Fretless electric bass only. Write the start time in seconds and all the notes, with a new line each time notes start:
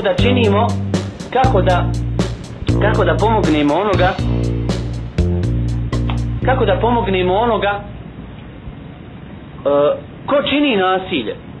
0.19 G2
1.44 A#1
2.68 A#1
3.93 A#1
4.19 A#1
5.18 F2
5.43 A#1
5.92 A#1
6.42 A#1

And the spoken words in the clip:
da činimo kako da kako da pomognemo onoga kako da pomognemo onoga e, ko čini nasilje